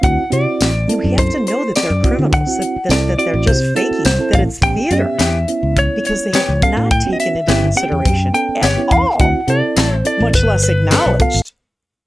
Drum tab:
HH |xxxxxxxx|xxxxxxxx|xxxxxxxx|xxxxxxxx|
TB |--x---x-|--x---x-|--x---x-|--x---x-|
SD |--o---o-|--o---o-|--o---o-|--o---o-|
BD |o---o--o|o---o--o|o---o--o|o---o--o|

HH |xxxxxxxx|
TB |--x---x-|
SD |--o---o-|
BD |o---o--o|